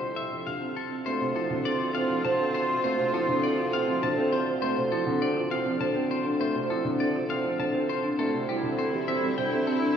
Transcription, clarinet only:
1.06 1.28 F4 soft
1.37 1.59 F4 medium
1.68 1.90 F4 medium
1.99 2.21 F4 medium
2.30 2.52 F4 medium
2.61 2.83 F4 medium
2.92 3.14 F4 medium
3.23 3.45 F4 medium
3.55 3.76 F4 medium
3.86 4.07 F4 medium
4.17 4.38 F4 soft
8.19 8.41 E4 soft
8.50 8.72 E4 medium
8.81 9.03 E4 medium
9.12 9.34 E4 medium
9.43 9.65 E4 medium
9.75 9.96 E4 medium

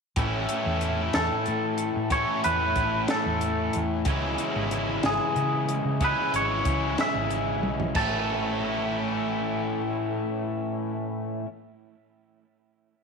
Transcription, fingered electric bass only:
0.17 0.45 A1 medium
0.66 1.09 E2 medium
1.15 1.29 E2 medium
1.48 1.90 A2 medium
1.96 2.24 A2 medium
2.45 2.73 E2 medium
2.76 3.05 A1 medium
3.26 3.68 E2 medium
3.76 4.03 E2 medium
4.06 4.35 C#2 medium
4.56 4.98 G#1 medium
5.04 5.18 G#1 medium
5.36 5.79 C#3 medium
5.85 6.14 C#3 medium
6.33 6.62 G#1 medium
6.66 6.94 C#2 medium
7.15 7.64 G#1 medium
7.64 7.92 B1 medium
7.96 11.40 A1 medium

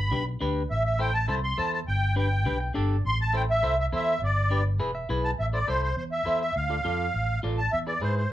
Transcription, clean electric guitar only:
0.11 0.22 D4 medium
0.11 0.22 G4 medium
0.11 0.22 B4 medium
0.41 0.62 D4 medium
0.41 0.62 G4 medium
0.41 0.62 B4 loud
0.99 1.10 E4 medium
0.99 1.10 A4 medium
0.99 1.10 C5 medium
1.28 1.39 E4 medium
1.28 1.39 A4 medium
1.28 1.39 C5 medium
1.58 1.79 E4 medium
1.58 1.79 A4 medium
1.58 1.79 C5 medium
2.16 2.27 D4 medium
2.16 2.27 G4 medium
2.16 2.27 B4 medium
2.45 2.56 D4 medium
2.45 2.56 G4 medium
2.45 2.57 B4 medium
2.60 2.74 G5 medium
2.74 2.95 D4 medium
2.74 2.96 G4 medium
2.74 2.96 A4 medium
2.74 3.02 D5 medium
3.33 3.44 E4 medium
3.33 3.44 A4 medium
3.33 3.44 C5 medium
3.63 3.73 E4 medium
3.63 3.73 A4 medium
3.63 3.74 C5 medium
3.93 4.13 E4 medium
3.93 4.13 A4 medium
3.93 4.13 C5 medium
4.50 4.61 D4 medium
4.50 4.61 G4 medium
4.50 4.61 B4 medium
4.80 4.90 E4 medium
4.80 4.90 G#4 medium
4.80 4.90 B4 medium
4.95 5.08 E5 medium
5.09 5.30 E4 medium
5.09 5.30 G#4 medium
5.09 5.30 B4 loud
5.09 5.37 G#5 medium
5.53 5.58 E4 medium
5.53 5.58 A4 medium
5.53 5.59 C5 medium
5.67 5.88 E4 medium
5.67 5.88 A4 medium
5.67 5.89 C5 medium
6.25 6.41 E4 medium
6.25 6.42 A4 medium
6.25 6.42 C5 medium
6.70 6.75 F4 medium
6.70 6.75 A4 medium
6.70 6.76 D5 medium
6.85 7.05 F4 medium
6.85 7.05 A4 medium
6.85 7.06 D5 medium
7.43 7.59 F4 medium
7.43 7.59 A4 medium
7.43 7.59 D5 medium
7.87 7.92 E4 medium
7.87 7.92 G#4 medium
7.87 7.93 B4 medium
8.01 8.22 E4 medium
8.01 8.22 G#4 medium
8.01 8.23 B4 medium

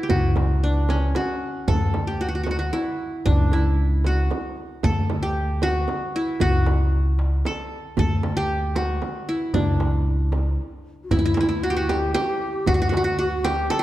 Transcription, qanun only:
0.00 1.24 E4 medium
0.00 0.16 G4 medium
0.10 1.15 F#4 medium
0.64 0.96 D4 medium
0.90 2.44 C#4 medium
1.16 2.13 F#4 medium
1.68 2.85 A4 medium
2.07 2.27 G4 medium
2.21 2.28 F#4 medium
2.28 2.35 F#4 medium
2.35 2.43 F#4 medium
2.43 2.50 F#4 medium
2.51 2.58 F#4 medium
2.59 3.89 F#4 medium
2.73 3.53 E4 medium
3.26 4.75 D4 medium
3.53 4.92 E4 medium
4.06 5.29 F#4 medium
4.84 6.01 A4 medium
5.23 5.69 G4 medium
5.63 6.41 F#4 medium
6.16 7.55 E4 medium
6.41 7.71 F#4 loud
7.46 7.99 A4 medium
7.99 9.16 A4 medium
8.37 8.82 G4 medium
8.76 10.06 F#4 medium
9.29 10.68 E4 medium
9.54 11.03 D4 medium
11.11 11.18 E4 loud
11.19 11.25 E4 medium
11.25 11.34 E4 medium
11.34 11.40 E4 medium
11.41 11.48 E4 medium
11.49 12.88 E4 medium
11.63 11.76 F#4 medium
11.70 11.83 G4 medium
11.77 11.95 F#4 medium
11.89 12.14 G4 medium
12.14 12.73 G4 loud
12.67 12.74 F#4 loud
12.74 12.81 F#4 medium
12.82 12.89 F#4 medium
12.89 12.97 F#4 medium
12.97 13.04 F#4 medium
13.04 13.18 F#4 medium
13.19 13.50 F#4 medium
13.44 13.79 G4 loud
13.70 13.83 A4 loud
13.79 13.83 G4 medium

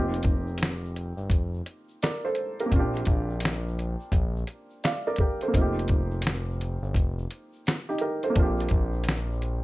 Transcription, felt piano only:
0.00 2.64 A#3 medium
0.00 2.67 C4 medium
0.00 2.68 D#4 medium
0.00 2.70 F4 medium
0.00 2.01 G4 medium
2.03 2.24 A#4 medium
2.03 2.23 D5 medium
2.25 2.58 A4 medium
2.25 2.58 C5 medium
2.60 2.78 G4 medium
2.60 2.93 A#4 medium
2.66 5.46 A#3 medium
2.66 5.49 C4 medium
2.73 2.80 C#4 medium
2.73 5.52 F4 medium
2.79 5.54 D4 medium
2.79 4.83 G4 medium
4.84 5.05 D5 medium
4.84 5.05 F5 medium
5.07 5.18 A#4 medium
5.07 5.19 D5 medium
5.20 5.41 G4 medium
5.20 5.41 A#4 medium
5.43 5.76 A4 medium
5.43 5.75 C5 medium
5.48 8.28 A#3 medium
5.48 8.31 C4 medium
5.54 7.62 D#4 medium
5.54 7.63 F4 medium
5.61 7.65 G4 medium
7.89 8.01 D#4 medium
7.89 8.00 G4 medium
8.01 8.23 G4 medium
8.01 8.23 A#4 medium
8.24 8.58 A4 medium
8.24 8.57 C5 medium
8.30 9.63 A#3 medium
8.30 9.63 C4 medium
8.36 9.63 D4 medium
8.36 9.63 F4 medium
8.42 9.63 G4 medium

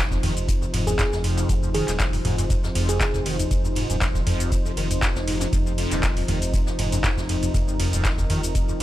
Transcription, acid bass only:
0.11 0.18 F2 loud
0.23 0.34 D#3 medium
0.62 0.66 F2 medium
0.73 0.85 G#2 medium
0.87 0.94 F#2 loud
0.99 1.03 F2 loud
1.12 1.19 F2 medium
1.24 1.51 F2 loud
1.49 1.54 F3 medium
1.63 1.69 F2 medium
1.74 1.86 D#3 medium
2.13 2.17 F2 medium
2.25 2.36 G#2 medium
2.38 2.45 F#2 loud
2.50 2.55 F2 loud
2.64 2.70 F2 medium
2.75 3.02 F2 loud
3.00 3.05 F3 medium
3.14 3.20 F2 loud
3.26 3.37 D#3 medium
3.64 3.68 F2 medium
3.76 3.87 G#2 medium
3.90 3.96 F#2 loud
4.01 4.06 F2 loud
4.15 4.21 F2 medium
4.27 4.53 F2 loud
4.52 4.56 F3 medium
4.65 4.72 F2 loud
4.77 4.88 D#3 medium
5.16 5.20 F2 medium
5.27 5.39 G#2 medium
5.41 5.47 F#2 loud
5.53 5.57 F2 loud
5.66 5.73 F2 medium
5.78 6.05 F2 loud
6.03 6.08 F3 medium
6.17 6.23 F2 loud
6.28 6.39 D#3 medium
6.67 6.71 F2 medium
6.79 6.90 G#2 medium
6.92 6.99 F#2 loud
7.04 7.08 F2 loud
7.17 7.24 F2 medium
7.29 7.37 F2 loud
7.54 7.59 F2 medium
7.68 7.74 F2 medium
7.79 8.06 F2 loud
8.05 8.09 F3 medium
8.18 8.25 F2 loud
8.30 8.41 D#3 medium
8.69 8.73 F2 medium

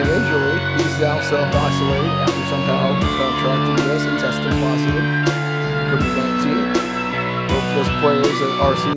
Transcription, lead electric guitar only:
0.03 1.49 F#5 medium
1.52 1.89 C#5 medium
1.90 2.27 D#5 medium
2.28 3.01 C#5 medium
3.02 3.79 D5 loud
3.75 4.47 F5 medium
4.48 5.23 G5 loud
5.23 6.02 F5 medium
5.99 7.45 E5 loud
7.49 7.88 B4 medium
7.85 8.20 E5 medium
8.23 8.93 D5 loud

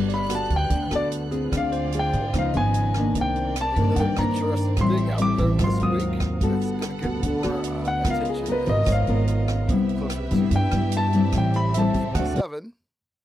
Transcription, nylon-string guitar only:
0.00 0.69 G3 medium
0.00 0.27 B3 medium
0.00 0.27 F#4 medium
0.00 0.27 A4 medium
0.29 0.70 B3 soft
0.29 0.70 F#4 soft
0.29 0.70 A4 soft
0.70 1.50 D3 medium
0.91 1.29 B3 medium
0.91 1.29 F#4 medium
0.91 1.29 A4 medium
1.31 1.89 C4 medium
1.31 1.89 F4 soft
1.31 1.90 G#4 medium
1.52 2.32 D3 medium
1.94 2.21 C4 soft
1.94 2.21 F4 soft
1.94 2.21 G#4 soft
2.34 3.13 C#3 medium
2.34 2.51 F3 medium
2.34 2.51 B3 medium
2.34 2.51 D#4 medium
2.56 2.93 F3 medium
2.56 2.93 B3 medium
2.56 2.93 D#4 medium
2.97 3.54 D#3 medium
2.97 3.54 A#3 medium
2.97 3.54 D4 medium
3.16 3.95 C3 medium
3.77 4.14 D#3 medium
3.77 4.14 A#3 medium
3.77 4.15 D4 medium
3.98 4.77 G2 medium
4.18 4.76 D#3 medium
4.18 4.76 A#3 medium
4.18 4.76 D4 medium
4.79 5.59 A2 medium
4.79 5.05 G3 medium
4.79 5.05 C4 medium
4.79 5.05 E4 medium
5.18 5.58 G3 soft
5.18 5.59 C4 soft
5.18 5.59 E4 medium
5.60 6.40 G#2 soft
5.60 5.77 F#3 medium
5.60 5.77 C4 medium
5.60 5.78 F4 medium
5.81 6.39 F#3 medium
5.81 6.39 C4 medium
5.81 6.39 F4 medium
6.42 7.22 G3 medium
6.42 6.83 B3 medium
6.42 6.83 F#4 medium
6.42 6.83 A4 medium
7.03 7.41 B3 medium
7.03 7.41 F#4 medium
7.03 7.41 A4 medium
7.23 8.03 D3 medium
7.44 8.02 B3 medium
7.44 8.02 F#4 medium
7.44 8.02 A4 medium
8.05 8.85 C#3 medium
8.05 8.43 B3 soft
8.05 8.43 F4 medium
8.05 8.44 A#4 medium
8.47 9.05 B3 medium
8.47 9.05 F4 soft
8.47 9.06 A#4 soft
8.88 9.67 G#2 medium
9.08 9.66 B3 medium
9.08 9.66 F4 medium
9.08 9.67 A#4 medium
9.70 10.49 C3 medium
9.70 10.10 G3 medium
9.70 10.10 B3 medium
9.70 10.11 E4 medium
10.32 10.69 G3 medium
10.32 10.69 B3 medium
10.32 10.69 E4 medium
10.53 11.32 G2 medium
10.73 11.10 G3 medium
10.73 11.10 B3 medium
10.73 11.10 E4 medium
11.14 11.71 G3 medium
11.14 11.71 C4 medium
11.14 11.72 E4 medium
11.35 12.14 A2 medium
11.75 12.02 G3 medium
11.75 12.03 C4 soft
11.75 12.03 E4 medium
12.18 12.41 D3 medium
12.18 12.33 A3 medium
12.18 12.34 C4 medium
12.18 12.34 F#4 medium
12.37 12.41 A3 medium
12.37 12.41 C4 medium
12.37 12.41 F#4 medium

